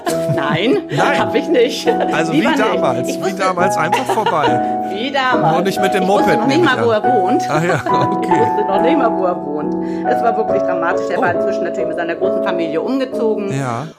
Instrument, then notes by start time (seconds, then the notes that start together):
felt piano
0.08 E2 B4 E5
0.97 F#3 B3 E4 E5 G#5
1.85 F#3 B3 E4 B4 F#5
2.72 F#3 B3 E4 B4 E5
3.58 B2 D#5 G#5
4.45 A3 B3 D#4 D#5 F#5
5.32 A3 B3 D#4 B4 D#5
5.76 D#5 F#5
6.19 A3 B3 D#4 D#5 G#5
7.04 B2 B4 F#5
7.89 F#3 B3 E4 F#5 B5
8.31 F#5 A5
8.73 F#3 B3 E4 E5 G#5
9.62 F#3 B3 E4
10.05 D#5 F#5
10.48 C#3 C#5 E5
10.91 A4 C#5
11.34 A3 C#4 G#4 C#5 E5
11.77 B4 D#5
12.21 A3 C#4 G#4 C#5 E5
13.12 A3 C#4 A4 D#5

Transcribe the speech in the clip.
Nein, Nein. habe ich nicht. Also Lieber wie damals, Ich wie wusste, damals einfach vorbei. Wie damals. Nur nicht mit dem ich Moped, wusste noch nicht ich mal, wo er wohnt. Ah ja, okay. Ich wusste noch nicht mal, wo er wohnt. Es war wirklich dramatisch. Er Oh. war inzwischen natürlich mit seiner großen Familie umgezogen. Ja.